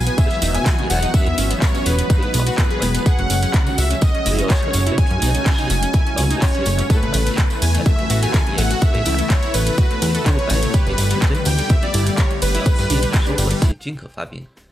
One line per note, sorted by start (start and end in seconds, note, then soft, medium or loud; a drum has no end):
0.00 3.02 E3 medium
0.00 6.86 F#3 medium
0.00 6.86 G#3 medium
0.00 3.02 B3 medium
0.00 3.02 F#4 medium
0.00 0.19 G#5 loud
0.07 0.14 B3 medium
0.07 closed hi-hat medium
0.07 tambourine soft
0.18 0.26 B3 medium
0.18 0.56 E5 loud
0.18 kick loud
0.18 closed hi-hat medium
0.18 tambourine soft
0.31 0.38 B3 medium
0.31 closed hi-hat soft
0.42 0.58 E1 medium
0.42 0.50 D#4 medium
0.42 open hi-hat loud
0.42 tambourine medium
0.55 0.62 B3 medium
0.55 0.88 G#5 loud
0.55 closed hi-hat medium
0.55 tambourine soft
0.66 0.74 F#4 medium
0.66 kick loud
0.66 clap loud
0.66 closed hi-hat medium
0.66 tambourine medium
0.79 0.86 B3 medium
0.79 closed hi-hat soft
0.90 1.06 E1 medium
0.90 0.98 B3 medium
0.90 1.15 F#5 loud
0.90 open hi-hat medium
0.90 tambourine medium
1.03 1.10 D#4 medium
1.03 closed hi-hat medium
1.03 tambourine soft
1.14 1.22 B3 medium
1.14 1.59 E5 loud
1.14 kick loud
1.14 closed hi-hat medium
1.14 tambourine medium
1.27 1.34 E2 medium
1.27 1.34 B3 medium
1.27 closed hi-hat soft
1.38 1.54 G#1 medium
1.38 1.46 C#4 loud
1.38 open hi-hat loud
1.38 tambourine loud
1.51 1.58 B3 medium
1.51 closed hi-hat medium
1.51 tambourine soft
1.62 1.70 B3 medium
1.62 1.84 C#5 medium
1.62 kick loud
1.62 clap loud
1.62 closed hi-hat medium
1.62 tambourine medium
1.75 1.82 C#4 loud
1.75 closed hi-hat soft
1.75 tambourine soft
1.86 2.02 E1 loud
1.86 1.94 B3 medium
1.86 2.57 B4 medium
1.86 2.57 B4 loud
1.86 open hi-hat loud
1.86 tambourine medium
1.99 2.06 B3 medium
1.99 closed hi-hat medium
1.99 tambourine soft
2.10 2.18 D#4 medium
2.10 kick loud
2.10 closed hi-hat medium
2.10 tambourine medium
2.23 2.30 B3 medium
2.23 closed hi-hat soft
2.34 2.50 B1 medium
2.34 2.42 B3 medium
2.34 open hi-hat loud
2.34 tambourine loud
2.47 2.54 F#4 medium
2.47 closed hi-hat medium
2.47 tambourine soft
2.58 2.66 B3 medium
2.58 3.07 B4 medium
2.58 3.07 B4 loud
2.58 kick loud
2.58 clap loud
2.58 closed hi-hat medium
2.58 tambourine medium
2.71 2.78 G#4 medium
2.71 closed hi-hat soft
2.82 2.98 E1 loud
2.82 2.90 B3 medium
2.82 open hi-hat loud
2.82 tambourine medium
2.94 3.02 B3 medium
2.94 closed hi-hat medium
2.94 tambourine soft
3.06 10.70 C#3 medium
3.06 13.72 A3 medium
3.06 6.86 F#4 medium
3.06 3.14 G#4 loud
3.06 3.80 F#5 loud
3.06 kick loud
3.06 closed hi-hat medium
3.06 tambourine medium
3.19 3.26 F#1 loud
3.19 3.26 C#4 medium
3.19 closed hi-hat soft
3.30 3.46 F#1 loud
3.30 3.38 C#4 medium
3.30 open hi-hat loud
3.30 tambourine loud
3.43 3.50 C#4 medium
3.43 closed hi-hat medium
3.43 tambourine soft
3.53 kick loud
3.53 clap loud
3.53 closed hi-hat medium
3.53 tambourine medium
3.67 3.74 C#4 medium
3.67 closed hi-hat soft
3.67 tambourine soft
3.78 3.94 C#2 loud
3.78 4.00 E5 loud
3.78 4.00 E5 medium
3.78 open hi-hat loud
3.78 tambourine medium
3.91 3.98 C#4 medium
3.91 closed hi-hat medium
3.91 tambourine soft
4.01 4.10 C#4 medium
4.01 4.51 D#5 loud
4.01 kick loud
4.01 closed hi-hat medium
4.01 tambourine medium
4.15 4.22 C#4 medium
4.15 closed hi-hat soft
4.26 4.42 F#1 loud
4.26 4.34 E4 medium
4.26 open hi-hat loud
4.26 tambourine loud
4.39 4.46 C#4 medium
4.39 closed hi-hat medium
4.39 tambourine soft
4.49 4.58 G#4 medium
4.49 4.95 C#5 medium
4.49 4.95 C#5 loud
4.49 kick loud
4.49 clap loud
4.49 closed hi-hat medium
4.49 tambourine medium
4.63 4.70 C#4 medium
4.63 closed hi-hat soft
4.73 4.90 F#1 medium
4.73 4.82 C#4 medium
4.73 open hi-hat loud
4.73 tambourine loud
4.86 4.94 E4 medium
4.86 closed hi-hat medium
4.86 tambourine soft
4.98 5.06 C#4 medium
4.98 6.46 G#5 loud
4.98 kick loud
4.98 closed hi-hat medium
4.98 tambourine soft
5.11 5.18 F#2 medium
5.11 5.18 C#4 medium
5.11 closed hi-hat soft
5.22 5.38 B1 medium
5.22 5.30 D#4 loud
5.22 open hi-hat loud
5.22 tambourine loud
5.35 5.42 C#4 medium
5.35 closed hi-hat medium
5.35 tambourine soft
5.46 kick loud
5.46 clap loud
5.46 closed hi-hat medium
5.46 tambourine medium
5.58 5.66 D#4 medium
5.58 closed hi-hat soft
5.58 tambourine soft
5.70 5.86 F#1 loud
5.70 5.78 C#4 medium
5.70 open hi-hat loud
5.70 tambourine medium
5.83 5.90 C#4 medium
5.83 closed hi-hat soft
5.83 tambourine soft
5.93 6.02 E4 loud
5.93 kick loud
5.93 closed hi-hat medium
5.93 tambourine medium
6.07 6.14 C#4 medium
6.07 closed hi-hat soft
6.17 6.34 C#2 medium
6.17 6.26 C#4 medium
6.17 open hi-hat loud
6.17 tambourine medium
6.30 6.38 D#4 medium
6.30 closed hi-hat medium
6.30 tambourine soft
6.42 6.50 C#4 medium
6.42 6.91 C#5 medium
6.42 kick loud
6.42 clap loud
6.42 closed hi-hat medium
6.42 tambourine medium
6.55 6.62 C#4 medium
6.55 closed hi-hat soft
6.66 6.82 F#1 loud
6.66 6.74 C#4 medium
6.66 open hi-hat medium
6.66 tambourine medium
6.79 6.86 C#4 medium
6.79 closed hi-hat medium
6.79 tambourine soft
6.90 10.70 E3 medium
6.90 13.72 B3 medium
6.90 10.70 E4 medium
6.90 6.98 A4 loud
6.90 7.64 B4 medium
6.90 7.64 B4 loud
6.90 kick loud
6.90 closed hi-hat soft
6.90 tambourine medium
7.03 7.10 A1 loud
7.03 7.10 A3 medium
7.03 closed hi-hat soft
7.14 7.30 A1 loud
7.14 7.22 A3 medium
7.14 open hi-hat loud
7.14 ride medium
7.14 tambourine loud
7.27 7.34 A3 medium
7.27 closed hi-hat medium
7.27 tambourine soft
7.37 kick loud
7.37 clap loud
7.37 closed hi-hat soft
7.37 tambourine soft
7.50 7.58 A3 medium
7.50 closed hi-hat soft
7.50 tambourine soft
7.62 7.78 E2 loud
7.62 7.73 G#5 loud
7.62 7.73 G#5 medium
7.62 open hi-hat medium
7.62 ride medium
7.62 tambourine loud
7.74 7.82 A3 medium
7.74 closed hi-hat medium
7.74 tambourine soft
7.86 7.94 A3 medium
7.86 8.20 E5 loud
7.86 kick loud
7.86 closed hi-hat medium
7.86 tambourine medium
7.99 8.06 A3 medium
7.99 closed hi-hat soft
8.10 8.26 A1 loud
8.10 8.18 F#4 medium
8.10 open hi-hat loud
8.10 ride medium
8.10 tambourine loud
8.23 8.30 A3 medium
8.23 8.56 G#5 loud
8.23 closed hi-hat medium
8.23 tambourine soft
8.34 8.42 A4 medium
8.34 kick loud
8.34 clap loud
8.34 closed hi-hat medium
8.34 tambourine soft
8.47 8.54 A3 medium
8.47 closed hi-hat soft
8.58 8.74 A1 medium
8.58 8.66 A3 medium
8.58 8.83 F#5 loud
8.58 open hi-hat medium
8.58 ride medium
8.58 tambourine medium
8.71 8.78 F#4 medium
8.71 closed hi-hat medium
8.71 tambourine soft
8.82 8.90 A3 medium
8.82 9.31 E5 loud
8.82 9.32 E5 medium
8.82 kick loud
8.82 closed hi-hat medium
8.82 tambourine medium
8.95 9.02 A2 medium
8.95 9.02 A3 medium
8.95 closed hi-hat soft
9.06 9.22 C#2 medium
9.06 9.14 E4 loud
9.06 open hi-hat loud
9.06 ride medium
9.06 tambourine loud
9.19 9.26 A3 medium
9.19 closed hi-hat medium
9.19 tambourine soft
9.30 9.55 C#5 medium
9.30 kick loud
9.30 clap loud
9.30 closed hi-hat medium
9.30 tambourine soft
9.42 9.50 E4 loud
9.42 closed hi-hat soft
9.42 tambourine soft
9.54 9.70 A1 loud
9.54 9.62 A3 medium
9.54 10.28 B4 medium
9.54 10.28 B4 loud
9.54 open hi-hat medium
9.54 ride medium
9.54 tambourine loud
9.66 9.74 A3 medium
9.66 closed hi-hat medium
9.66 tambourine soft
9.78 9.86 F#4 loud
9.78 kick loud
9.78 closed hi-hat medium
9.78 tambourine soft
9.91 9.98 A3 medium
9.91 closed hi-hat soft
10.02 10.18 E2 medium
10.02 10.10 A3 medium
10.02 open hi-hat loud
10.02 ride medium
10.02 tambourine medium
10.15 10.22 A4 medium
10.15 closed hi-hat medium
10.15 tambourine soft
10.26 10.75 C#5 medium
10.26 kick loud
10.26 clap loud
10.26 closed hi-hat medium
10.26 tambourine medium
10.39 10.46 B4 medium
10.39 closed hi-hat soft
10.50 10.66 A1 loud
10.50 10.58 A3 medium
10.50 open hi-hat medium
10.50 ride medium
10.50 tambourine medium
10.62 10.70 A3 medium
10.62 closed hi-hat medium
10.62 tambourine soft
10.73 13.72 D3 medium
10.73 13.72 G3 medium
10.73 10.82 G4 loud
10.73 13.72 G4 medium
10.73 11.42 B4 medium
10.73 11.42 B4 loud
10.73 kick loud
10.73 closed hi-hat medium
10.73 tambourine soft
10.87 10.94 G1 loud
10.87 10.94 G3 medium
10.87 closed hi-hat soft
10.98 11.14 G1 loud
10.98 11.06 G3 medium
10.98 open hi-hat loud
10.98 ride medium
10.98 tambourine medium
11.11 11.18 G3 medium
11.11 closed hi-hat medium
11.11 tambourine soft
11.22 kick loud
11.22 clap loud
11.22 closed hi-hat medium
11.22 tambourine medium
11.35 11.42 G3 medium
11.35 closed hi-hat soft
11.35 tambourine soft
11.45 11.62 D2 loud
11.45 11.71 G5 medium
11.45 11.71 G5 loud
11.45 open hi-hat medium
11.45 ride medium
11.45 tambourine medium
11.58 11.66 G3 medium
11.58 closed hi-hat medium
11.58 tambourine soft
11.69 11.78 G3 medium
11.69 11.83 E5 loud
11.69 11.83 E5 medium
11.69 kick loud
11.69 closed hi-hat medium
11.69 tambourine medium
11.83 11.90 G3 medium
11.83 12.19 D5 medium
11.83 closed hi-hat soft
11.94 12.10 G1 loud
11.94 12.02 E4 medium
11.94 open hi-hat loud
11.94 ride medium
11.94 tambourine medium
12.07 12.14 G3 medium
12.07 closed hi-hat medium
12.07 tambourine soft
12.17 12.26 G4 loud
12.17 12.29 C#5 medium
12.17 kick loud
12.17 clap loud
12.17 closed hi-hat medium
12.17 tambourine soft
12.31 12.38 G3 medium
12.31 closed hi-hat soft
12.42 12.58 G1 medium
12.42 12.50 G3 medium
12.42 13.72 B4 medium
12.42 open hi-hat medium
12.42 ride medium
12.42 tambourine medium
12.55 12.62 E4 medium
12.55 closed hi-hat medium
12.55 tambourine soft
12.66 12.74 G3 medium
12.66 kick loud
12.66 closed hi-hat medium
12.66 tambourine medium
12.79 12.86 G2 medium
12.79 12.86 G3 medium
12.79 closed hi-hat soft
12.79 tambourine soft
12.90 13.06 B1 medium
12.90 12.98 D4 loud
12.90 open hi-hat loud
12.90 ride medium
12.90 tambourine medium
13.03 13.10 G3 medium
13.03 closed hi-hat medium
13.03 tambourine soft
13.13 13.22 G3 medium
13.13 kick loud
13.13 clap loud
13.13 closed hi-hat medium
13.13 tambourine medium
13.26 13.34 D4 loud
13.26 closed hi-hat soft
13.26 tambourine soft
13.38 13.54 G1 loud
13.38 13.46 G3 medium
13.38 open hi-hat medium
13.38 ride medium
13.38 tambourine loud
13.50 13.58 G3 medium
13.50 closed hi-hat medium
13.50 tambourine soft
13.62 13.70 E4 loud
13.62 kick loud
13.62 clap soft
13.62 closed hi-hat medium
13.62 tambourine medium